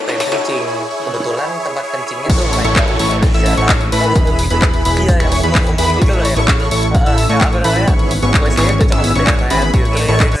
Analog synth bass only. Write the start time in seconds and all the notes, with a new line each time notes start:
Already playing: A2
0.32 A2
2.30 A1
2.64 A1
2.99 A1
3.34 A1
3.58 A1
3.92 A2
4.16 E1
4.51 E1
4.85 E1
5.20 E1
5.44 E2
5.78 E2
6.02 A1
6.37 A1
6.71 A1
7.06 A1
7.30 A2
7.64 A1
7.88 G#1
8.23 G#1
8.57 G#1
8.92 G#1
9.16 G#1
9.51 G#1
9.74 A1
10.09 A1